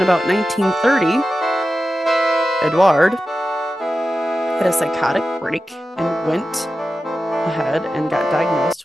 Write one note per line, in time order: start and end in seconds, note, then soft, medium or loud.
0.00 0.57 F4 medium
0.00 0.57 A4 medium
0.00 0.57 C5 medium
0.61 1.62 F#4 medium
0.61 1.63 A4 medium
0.61 1.01 D5 loud
1.04 1.13 E5 medium
1.13 1.22 D5 medium
1.21 1.30 C5 medium
1.30 1.40 D5 medium
1.41 2.42 E4 medium
1.41 2.02 C5 medium
2.05 2.68 B4 medium
2.05 2.68 C5 medium
2.05 2.74 E5 loud
2.73 3.25 F#4 medium
2.73 2.98 B4 medium
2.73 2.97 D5 medium
2.99 3.11 B4 medium
3.26 3.76 D4 medium
3.26 3.75 F#4 medium
3.26 3.81 A4 medium
3.80 5.37 B3 medium
3.80 5.37 E4 medium
3.80 5.37 G#4 medium
5.43 5.54 A3 medium
5.70 5.94 B3 medium
5.96 6.99 E3 medium
5.96 6.99 A3 medium
5.96 6.08 C4 medium
6.24 6.35 B3 medium
6.50 6.75 C4 medium
6.78 7.01 D4 medium
7.03 8.05 E3 medium
7.03 8.06 A3 medium
7.03 7.15 C4 medium
7.31 7.55 D4 medium
7.58 7.69 E4 medium
7.84 8.08 C4 medium
8.10 8.73 F3 medium
8.10 8.73 A3 medium
8.10 8.73 D4 loud